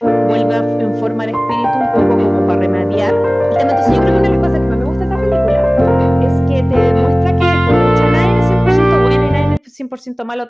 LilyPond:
<<
  \new Staff \with { instrumentName = "Grand piano" } { \time 6/8 \key bes \major \tempo 4. = 63 << { r2 c'''16 bes''16 g''16 f''16~ | f''16 r4 r16 d''16 bes'16 c''16 d''16 f''16 g''16~ | g''16 r4. r16 c''16 e''16 d''16 c''16~ | c''16 r2 r8. |
r2. | } \\ { <bes d' f' a' d''>2. | <bes d' f' g' d''>2. | <bes c' e' g' ces'' c''>2. | <c' f' a' bes'>4. <c' f' a'>4. |
<bes d' f' a' c'' d''>2. | } >> }
  \new Staff \with { instrumentName = "Grand piano" } { \clef bass \time 6/8 \key bes \major bes,4. r4. | g,4. r4. | c4. r4. | r2. |
bes,4. r4. | }
  \new Staff \with { instrumentName = "Horn section" } { \time 6/8 \key bes \major << { r2. | r2. | r2. | r2 r8 f'8 |
a'4 r8 g'4 r8 | } \\ { r2. | r2. | r2. | r2. |
<d' f'>4. d'4. | } >> }
  \new Staff \with { instrumentName = "Fingered electric bass" } { \clef bass \time 6/8 \key bes \major r2. | r2. | c,2. | f,,4. f,,4. |
bes,,2~ bes,,8 ges,,8 | }
>>